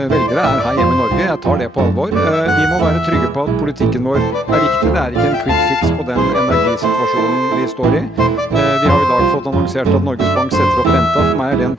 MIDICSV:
0, 0, Header, 1, 5, 480
1, 0, Start_track
1, 0, Key_signature, 0, "minor"
1, 0, Tempo, 335946
1, 1103, Time_signature, 3, 2, 24, 8
1, 16783, End_track
2, 0, Start_track
2, 0, Title_t, "Bandoneon"
2, 0, Program_c, 0, 23
2, 155, Note_on_c, 0, 72, 72
2, 373, Note_off_c, 0, 72, 0
2, 399, Note_on_c, 0, 74, 74
2, 619, Note_on_c, 0, 76, 89
2, 639, Note_off_c, 0, 74, 0
2, 853, Note_on_c, 0, 74, 82
2, 868, Note_off_c, 0, 76, 0
2, 1081, Note_off_c, 0, 74, 0
2, 1108, Note_on_c, 0, 72, 72
2, 1776, Note_off_c, 0, 72, 0
2, 3077, Note_on_c, 0, 74, 75
2, 3273, Note_off_c, 0, 74, 0
2, 3322, Note_on_c, 0, 76, 78
2, 3416, Note_off_c, 0, 76, 0
2, 3539, Note_on_c, 0, 78, 91
2, 4014, Note_off_c, 0, 78, 0
2, 4020, Note_on_c, 0, 76, 76
2, 4675, Note_off_c, 0, 76, 0
2, 5926, Note_on_c, 0, 72, 66
2, 6144, Note_off_c, 0, 72, 0
2, 6210, Note_on_c, 0, 74, 71
2, 6305, Note_off_c, 0, 74, 0
2, 6456, Note_on_c, 0, 76, 88
2, 6875, Note_off_c, 0, 76, 0
2, 7398, Note_on_c, 0, 77, 65
2, 7601, Note_off_c, 0, 77, 0
2, 7629, Note_on_c, 0, 79, 77
2, 7729, Note_off_c, 0, 79, 0
2, 7848, Note_on_c, 0, 81, 92
2, 8287, Note_off_c, 0, 81, 0
2, 8822, Note_on_c, 0, 72, 73
2, 9030, Note_off_c, 0, 72, 0
2, 9063, Note_on_c, 0, 74, 82
2, 9271, Note_off_c, 0, 74, 0
2, 9300, Note_on_c, 0, 76, 90
2, 9530, Note_on_c, 0, 74, 84
2, 9533, Note_off_c, 0, 76, 0
2, 9633, Note_off_c, 0, 74, 0
2, 9770, Note_on_c, 0, 72, 79
2, 10910, Note_off_c, 0, 72, 0
2, 11704, Note_on_c, 0, 72, 81
2, 11807, Note_off_c, 0, 72, 0
2, 11969, Note_on_c, 0, 74, 91
2, 12066, Note_off_c, 0, 74, 0
2, 12213, Note_on_c, 0, 76, 100
2, 12680, Note_off_c, 0, 76, 0
2, 12700, Note_on_c, 0, 72, 82
2, 13340, Note_off_c, 0, 72, 0
2, 14569, Note_on_c, 0, 76, 104
2, 14781, Note_off_c, 0, 76, 0
2, 14795, Note_on_c, 0, 74, 83
2, 14900, Note_off_c, 0, 74, 0
2, 15043, Note_on_c, 0, 72, 81
2, 15476, Note_off_c, 0, 72, 0
2, 15520, Note_on_c, 0, 76, 96
2, 16176, Note_off_c, 0, 76, 0
2, 16783, End_track
3, 0, Start_track
3, 0, Title_t, "Violin section"
3, 0, Program_c, 1, 48
3, 5938, Note_on_c, 1, 69, 53
3, 6150, Note_off_c, 1, 69, 0
3, 6182, Note_on_c, 1, 71, 66
3, 6284, Note_off_c, 1, 71, 0
3, 6417, Note_on_c, 1, 72, 77
3, 6854, Note_off_c, 1, 72, 0
3, 7357, Note_on_c, 1, 74, 58
3, 7579, Note_off_c, 1, 74, 0
3, 7607, Note_on_c, 1, 76, 68
3, 7712, Note_off_c, 1, 76, 0
3, 7806, Note_on_c, 1, 77, 78
3, 8264, Note_off_c, 1, 77, 0
3, 8786, Note_on_c, 1, 68, 67
3, 9011, Note_off_c, 1, 68, 0
3, 9034, Note_on_c, 1, 71, 71
3, 9237, Note_off_c, 1, 71, 0
3, 9255, Note_on_c, 1, 71, 79
3, 9486, Note_off_c, 1, 71, 0
3, 9507, Note_on_c, 1, 71, 71
3, 9616, Note_off_c, 1, 71, 0
3, 9747, Note_on_c, 1, 69, 64
3, 10898, Note_off_c, 1, 69, 0
3, 16783, End_track
4, 0, Start_track
4, 0, Title_t, "Nylon-string guitar"
4, 0, Program_c, 2, 24
4, 129, Note_on_c, 2, 52, 53
4, 134, Note_on_c, 2, 57, 67
4, 141, Note_on_c, 2, 60, 71
4, 143, Note_on_c, 2, 64, 72
4, 380, Note_off_c, 2, 52, 0
4, 383, Note_off_c, 2, 57, 0
4, 386, Note_off_c, 2, 60, 0
4, 387, Note_off_c, 2, 64, 0
4, 611, Note_on_c, 2, 52, 56
4, 618, Note_on_c, 2, 57, 52
4, 620, Note_on_c, 2, 60, 56
4, 625, Note_on_c, 2, 64, 59
4, 860, Note_off_c, 2, 52, 0
4, 864, Note_off_c, 2, 57, 0
4, 865, Note_off_c, 2, 60, 0
4, 868, Note_off_c, 2, 64, 0
4, 1095, Note_on_c, 2, 53, 75
4, 1100, Note_on_c, 2, 55, 76
4, 1103, Note_on_c, 2, 60, 72
4, 1105, Note_on_c, 2, 65, 87
4, 1229, Note_off_c, 2, 53, 0
4, 1231, Note_off_c, 2, 55, 0
4, 1232, Note_off_c, 2, 60, 0
4, 1233, Note_off_c, 2, 65, 0
4, 1577, Note_on_c, 2, 53, 58
4, 1583, Note_on_c, 2, 55, 58
4, 1587, Note_on_c, 2, 60, 61
4, 1590, Note_on_c, 2, 65, 63
4, 1824, Note_off_c, 2, 53, 0
4, 1827, Note_off_c, 2, 55, 0
4, 1829, Note_off_c, 2, 60, 0
4, 1831, Note_off_c, 2, 65, 0
4, 2057, Note_on_c, 2, 53, 58
4, 2064, Note_on_c, 2, 55, 58
4, 2070, Note_on_c, 2, 60, 57
4, 2072, Note_on_c, 2, 65, 61
4, 2303, Note_off_c, 2, 53, 0
4, 2307, Note_off_c, 2, 55, 0
4, 2310, Note_off_c, 2, 60, 0
4, 2311, Note_off_c, 2, 65, 0
4, 2537, Note_on_c, 2, 50, 75
4, 2543, Note_on_c, 2, 57, 75
4, 2549, Note_on_c, 2, 62, 80
4, 2551, Note_on_c, 2, 66, 85
4, 2668, Note_off_c, 2, 50, 0
4, 2671, Note_off_c, 2, 57, 0
4, 2674, Note_off_c, 2, 62, 0
4, 2675, Note_off_c, 2, 66, 0
4, 3016, Note_on_c, 2, 50, 57
4, 3019, Note_on_c, 2, 57, 66
4, 3023, Note_on_c, 2, 62, 57
4, 3029, Note_on_c, 2, 66, 72
4, 3260, Note_off_c, 2, 50, 0
4, 3262, Note_off_c, 2, 57, 0
4, 3264, Note_off_c, 2, 62, 0
4, 3267, Note_off_c, 2, 66, 0
4, 3498, Note_on_c, 2, 50, 53
4, 3500, Note_on_c, 2, 57, 54
4, 3505, Note_on_c, 2, 62, 60
4, 3509, Note_on_c, 2, 66, 61
4, 3743, Note_off_c, 2, 50, 0
4, 3744, Note_off_c, 2, 57, 0
4, 3746, Note_off_c, 2, 62, 0
4, 3748, Note_off_c, 2, 66, 0
4, 3976, Note_on_c, 2, 52, 68
4, 3981, Note_on_c, 2, 57, 72
4, 3986, Note_on_c, 2, 60, 73
4, 3991, Note_on_c, 2, 64, 80
4, 4108, Note_off_c, 2, 52, 0
4, 4110, Note_off_c, 2, 57, 0
4, 4113, Note_off_c, 2, 60, 0
4, 4115, Note_off_c, 2, 64, 0
4, 4453, Note_on_c, 2, 47, 57
4, 4461, Note_on_c, 2, 52, 63
4, 4466, Note_on_c, 2, 56, 66
4, 4466, Note_on_c, 2, 64, 61
4, 4471, Note_on_c, 2, 59, 62
4, 4703, Note_off_c, 2, 47, 0
4, 4707, Note_off_c, 2, 52, 0
4, 4709, Note_off_c, 2, 56, 0
4, 4709, Note_off_c, 2, 64, 0
4, 4712, Note_off_c, 2, 59, 0
4, 4950, Note_on_c, 2, 47, 56
4, 4954, Note_on_c, 2, 52, 53
4, 4956, Note_on_c, 2, 56, 59
4, 4963, Note_on_c, 2, 64, 66
4, 4964, Note_on_c, 2, 59, 55
4, 5193, Note_off_c, 2, 47, 0
4, 5195, Note_off_c, 2, 52, 0
4, 5196, Note_off_c, 2, 56, 0
4, 5200, Note_off_c, 2, 59, 0
4, 5200, Note_off_c, 2, 64, 0
4, 5429, Note_on_c, 2, 52, 70
4, 5431, Note_on_c, 2, 57, 77
4, 5438, Note_on_c, 2, 60, 72
4, 5442, Note_on_c, 2, 64, 77
4, 5558, Note_off_c, 2, 52, 0
4, 5559, Note_off_c, 2, 57, 0
4, 5563, Note_off_c, 2, 60, 0
4, 5565, Note_off_c, 2, 64, 0
4, 5911, Note_on_c, 2, 52, 56
4, 5917, Note_on_c, 2, 57, 66
4, 5921, Note_on_c, 2, 60, 58
4, 5922, Note_on_c, 2, 64, 62
4, 6156, Note_off_c, 2, 52, 0
4, 6159, Note_off_c, 2, 57, 0
4, 6161, Note_off_c, 2, 60, 0
4, 6161, Note_off_c, 2, 64, 0
4, 6399, Note_on_c, 2, 52, 57
4, 6401, Note_on_c, 2, 57, 55
4, 6409, Note_on_c, 2, 60, 61
4, 6412, Note_on_c, 2, 64, 65
4, 6641, Note_off_c, 2, 52, 0
4, 6641, Note_off_c, 2, 57, 0
4, 6645, Note_off_c, 2, 60, 0
4, 6647, Note_off_c, 2, 64, 0
4, 6879, Note_on_c, 2, 50, 71
4, 6882, Note_on_c, 2, 57, 82
4, 6885, Note_on_c, 2, 60, 85
4, 6897, Note_on_c, 2, 65, 76
4, 7006, Note_off_c, 2, 50, 0
4, 7007, Note_off_c, 2, 57, 0
4, 7009, Note_off_c, 2, 60, 0
4, 7015, Note_off_c, 2, 65, 0
4, 7354, Note_on_c, 2, 50, 56
4, 7357, Note_on_c, 2, 57, 66
4, 7365, Note_on_c, 2, 60, 71
4, 7370, Note_on_c, 2, 65, 72
4, 7598, Note_off_c, 2, 50, 0
4, 7600, Note_off_c, 2, 57, 0
4, 7604, Note_off_c, 2, 60, 0
4, 7606, Note_off_c, 2, 65, 0
4, 7830, Note_on_c, 2, 50, 60
4, 7839, Note_on_c, 2, 57, 61
4, 7839, Note_on_c, 2, 60, 60
4, 7844, Note_on_c, 2, 65, 64
4, 8074, Note_off_c, 2, 50, 0
4, 8079, Note_off_c, 2, 57, 0
4, 8079, Note_off_c, 2, 60, 0
4, 8081, Note_off_c, 2, 65, 0
4, 8317, Note_on_c, 2, 47, 77
4, 8317, Note_on_c, 2, 52, 85
4, 8322, Note_on_c, 2, 56, 72
4, 8327, Note_on_c, 2, 59, 80
4, 8331, Note_on_c, 2, 64, 77
4, 8443, Note_off_c, 2, 47, 0
4, 8443, Note_off_c, 2, 52, 0
4, 8446, Note_off_c, 2, 56, 0
4, 8448, Note_off_c, 2, 59, 0
4, 8451, Note_off_c, 2, 64, 0
4, 8787, Note_on_c, 2, 47, 60
4, 8790, Note_on_c, 2, 52, 68
4, 8796, Note_on_c, 2, 56, 65
4, 8801, Note_on_c, 2, 59, 68
4, 8803, Note_on_c, 2, 64, 68
4, 9032, Note_off_c, 2, 47, 0
4, 9033, Note_off_c, 2, 52, 0
4, 9036, Note_off_c, 2, 56, 0
4, 9039, Note_off_c, 2, 59, 0
4, 9040, Note_off_c, 2, 64, 0
4, 9272, Note_on_c, 2, 47, 55
4, 9274, Note_on_c, 2, 52, 62
4, 9275, Note_on_c, 2, 56, 64
4, 9280, Note_on_c, 2, 59, 64
4, 9283, Note_on_c, 2, 64, 59
4, 9515, Note_off_c, 2, 47, 0
4, 9516, Note_off_c, 2, 52, 0
4, 9517, Note_off_c, 2, 56, 0
4, 9519, Note_off_c, 2, 59, 0
4, 9521, Note_off_c, 2, 64, 0
4, 9741, Note_on_c, 2, 52, 72
4, 9748, Note_on_c, 2, 57, 79
4, 9752, Note_on_c, 2, 64, 82
4, 9753, Note_on_c, 2, 60, 77
4, 9875, Note_off_c, 2, 52, 0
4, 9878, Note_off_c, 2, 57, 0
4, 9880, Note_off_c, 2, 64, 0
4, 9881, Note_off_c, 2, 60, 0
4, 10231, Note_on_c, 2, 52, 55
4, 10239, Note_on_c, 2, 57, 58
4, 10240, Note_on_c, 2, 60, 60
4, 10244, Note_on_c, 2, 64, 62
4, 10476, Note_off_c, 2, 52, 0
4, 10480, Note_off_c, 2, 57, 0
4, 10481, Note_off_c, 2, 60, 0
4, 10483, Note_off_c, 2, 64, 0
4, 10720, Note_on_c, 2, 52, 51
4, 10724, Note_on_c, 2, 57, 56
4, 10727, Note_on_c, 2, 60, 55
4, 10736, Note_on_c, 2, 64, 69
4, 10963, Note_off_c, 2, 52, 0
4, 10965, Note_off_c, 2, 57, 0
4, 10967, Note_off_c, 2, 60, 0
4, 10971, Note_off_c, 2, 64, 0
4, 11192, Note_on_c, 2, 52, 88
4, 11199, Note_on_c, 2, 57, 84
4, 11201, Note_on_c, 2, 60, 89
4, 11203, Note_on_c, 2, 64, 82
4, 11325, Note_off_c, 2, 52, 0
4, 11329, Note_off_c, 2, 57, 0
4, 11330, Note_off_c, 2, 60, 0
4, 11331, Note_off_c, 2, 64, 0
4, 11680, Note_on_c, 2, 52, 71
4, 11680, Note_on_c, 2, 57, 70
4, 11687, Note_on_c, 2, 60, 71
4, 11688, Note_on_c, 2, 64, 74
4, 11924, Note_off_c, 2, 52, 0
4, 11924, Note_off_c, 2, 57, 0
4, 11927, Note_off_c, 2, 60, 0
4, 11928, Note_off_c, 2, 64, 0
4, 12153, Note_on_c, 2, 52, 67
4, 12163, Note_on_c, 2, 57, 62
4, 12165, Note_on_c, 2, 60, 65
4, 12175, Note_on_c, 2, 64, 67
4, 12400, Note_off_c, 2, 52, 0
4, 12405, Note_off_c, 2, 57, 0
4, 12406, Note_off_c, 2, 60, 0
4, 12411, Note_off_c, 2, 64, 0
4, 12641, Note_on_c, 2, 53, 82
4, 12645, Note_on_c, 2, 55, 83
4, 12650, Note_on_c, 2, 60, 92
4, 12655, Note_on_c, 2, 65, 91
4, 12769, Note_off_c, 2, 53, 0
4, 12771, Note_off_c, 2, 55, 0
4, 12773, Note_off_c, 2, 60, 0
4, 12776, Note_off_c, 2, 65, 0
4, 13133, Note_on_c, 2, 53, 67
4, 13137, Note_on_c, 2, 55, 72
4, 13139, Note_on_c, 2, 60, 71
4, 13143, Note_on_c, 2, 65, 76
4, 13369, Note_off_c, 2, 53, 0
4, 13371, Note_off_c, 2, 55, 0
4, 13372, Note_off_c, 2, 60, 0
4, 13374, Note_off_c, 2, 65, 0
4, 13605, Note_on_c, 2, 53, 65
4, 13609, Note_on_c, 2, 60, 66
4, 13612, Note_on_c, 2, 55, 66
4, 13617, Note_on_c, 2, 65, 75
4, 13843, Note_off_c, 2, 53, 0
4, 13845, Note_off_c, 2, 60, 0
4, 13846, Note_off_c, 2, 55, 0
4, 13848, Note_off_c, 2, 65, 0
4, 14078, Note_on_c, 2, 50, 89
4, 14084, Note_on_c, 2, 57, 91
4, 14090, Note_on_c, 2, 62, 100
4, 14095, Note_on_c, 2, 66, 96
4, 14203, Note_off_c, 2, 50, 0
4, 14207, Note_off_c, 2, 57, 0
4, 14209, Note_off_c, 2, 62, 0
4, 14212, Note_off_c, 2, 66, 0
4, 14553, Note_on_c, 2, 50, 68
4, 14561, Note_on_c, 2, 62, 76
4, 14564, Note_on_c, 2, 57, 70
4, 14567, Note_on_c, 2, 66, 67
4, 14793, Note_off_c, 2, 50, 0
4, 14797, Note_off_c, 2, 62, 0
4, 14798, Note_off_c, 2, 57, 0
4, 14800, Note_off_c, 2, 66, 0
4, 15020, Note_on_c, 2, 50, 60
4, 15024, Note_on_c, 2, 57, 68
4, 15024, Note_on_c, 2, 62, 61
4, 15032, Note_on_c, 2, 66, 74
4, 15263, Note_off_c, 2, 50, 0
4, 15265, Note_off_c, 2, 57, 0
4, 15265, Note_off_c, 2, 62, 0
4, 15269, Note_off_c, 2, 66, 0
4, 15492, Note_on_c, 2, 52, 89
4, 15496, Note_on_c, 2, 57, 82
4, 15496, Note_on_c, 2, 60, 92
4, 15501, Note_on_c, 2, 64, 97
4, 15623, Note_off_c, 2, 52, 0
4, 15625, Note_off_c, 2, 57, 0
4, 15625, Note_off_c, 2, 60, 0
4, 15627, Note_off_c, 2, 64, 0
4, 15963, Note_on_c, 2, 47, 65
4, 15970, Note_on_c, 2, 52, 74
4, 15976, Note_on_c, 2, 56, 70
4, 15979, Note_on_c, 2, 59, 72
4, 15983, Note_on_c, 2, 64, 80
4, 16212, Note_off_c, 2, 47, 0
4, 16215, Note_off_c, 2, 52, 0
4, 16218, Note_off_c, 2, 56, 0
4, 16220, Note_off_c, 2, 59, 0
4, 16222, Note_off_c, 2, 64, 0
4, 16449, Note_on_c, 2, 52, 61
4, 16453, Note_on_c, 2, 47, 57
4, 16458, Note_on_c, 2, 56, 58
4, 16459, Note_on_c, 2, 59, 70
4, 16463, Note_on_c, 2, 64, 61
4, 16696, Note_off_c, 2, 52, 0
4, 16698, Note_off_c, 2, 47, 0
4, 16701, Note_off_c, 2, 56, 0
4, 16701, Note_off_c, 2, 59, 0
4, 16703, Note_off_c, 2, 64, 0
4, 16783, End_track
5, 0, Start_track
5, 0, Title_t, "Double bass"
5, 0, Program_c, 3, 43
5, 136, Note_on_c, 3, 28, 52
5, 342, Note_off_c, 3, 28, 0
5, 633, Note_on_c, 3, 33, 55
5, 830, Note_off_c, 3, 33, 0
5, 868, Note_on_c, 3, 39, 48
5, 1095, Note_off_c, 3, 39, 0
5, 1103, Note_on_c, 3, 41, 81
5, 1305, Note_off_c, 3, 41, 0
5, 1579, Note_on_c, 3, 36, 54
5, 1783, Note_off_c, 3, 36, 0
5, 2071, Note_on_c, 3, 41, 56
5, 2269, Note_off_c, 3, 41, 0
5, 2545, Note_on_c, 3, 30, 88
5, 2745, Note_off_c, 3, 30, 0
5, 3023, Note_on_c, 3, 30, 58
5, 3223, Note_off_c, 3, 30, 0
5, 3505, Note_on_c, 3, 30, 54
5, 3705, Note_off_c, 3, 30, 0
5, 3749, Note_on_c, 3, 38, 50
5, 3978, Note_off_c, 3, 38, 0
5, 3986, Note_on_c, 3, 40, 82
5, 4186, Note_off_c, 3, 40, 0
5, 4471, Note_on_c, 3, 40, 54
5, 4670, Note_off_c, 3, 40, 0
5, 4954, Note_on_c, 3, 35, 54
5, 5153, Note_off_c, 3, 35, 0
5, 5438, Note_on_c, 3, 33, 81
5, 5636, Note_off_c, 3, 33, 0
5, 5925, Note_on_c, 3, 28, 57
5, 6121, Note_off_c, 3, 28, 0
5, 6400, Note_on_c, 3, 33, 57
5, 6599, Note_off_c, 3, 33, 0
5, 6647, Note_on_c, 3, 36, 49
5, 6875, Note_off_c, 3, 36, 0
5, 6884, Note_on_c, 3, 38, 87
5, 7081, Note_off_c, 3, 38, 0
5, 7365, Note_on_c, 3, 33, 59
5, 7562, Note_off_c, 3, 33, 0
5, 7834, Note_on_c, 3, 38, 58
5, 8035, Note_off_c, 3, 38, 0
5, 8312, Note_on_c, 3, 40, 87
5, 8514, Note_off_c, 3, 40, 0
5, 8787, Note_on_c, 3, 35, 58
5, 8990, Note_off_c, 3, 35, 0
5, 9271, Note_on_c, 3, 40, 56
5, 9473, Note_off_c, 3, 40, 0
5, 11193, Note_on_c, 3, 33, 90
5, 11399, Note_off_c, 3, 33, 0
5, 11684, Note_on_c, 3, 28, 64
5, 11884, Note_off_c, 3, 28, 0
5, 12164, Note_on_c, 3, 33, 64
5, 12364, Note_off_c, 3, 33, 0
5, 12645, Note_on_c, 3, 41, 95
5, 12844, Note_off_c, 3, 41, 0
5, 13121, Note_on_c, 3, 36, 65
5, 13321, Note_off_c, 3, 36, 0
5, 13608, Note_on_c, 3, 41, 71
5, 13803, Note_off_c, 3, 41, 0
5, 14083, Note_on_c, 3, 30, 100
5, 14278, Note_off_c, 3, 30, 0
5, 14551, Note_on_c, 3, 30, 64
5, 14750, Note_off_c, 3, 30, 0
5, 15030, Note_on_c, 3, 30, 64
5, 15227, Note_off_c, 3, 30, 0
5, 15268, Note_on_c, 3, 38, 55
5, 15485, Note_off_c, 3, 38, 0
5, 15494, Note_on_c, 3, 40, 90
5, 15696, Note_off_c, 3, 40, 0
5, 15970, Note_on_c, 3, 40, 63
5, 16173, Note_off_c, 3, 40, 0
5, 16450, Note_on_c, 3, 35, 63
5, 16655, Note_off_c, 3, 35, 0
5, 16694, Note_on_c, 3, 31, 54
5, 16783, Note_off_c, 3, 31, 0
5, 16783, End_track
0, 0, End_of_file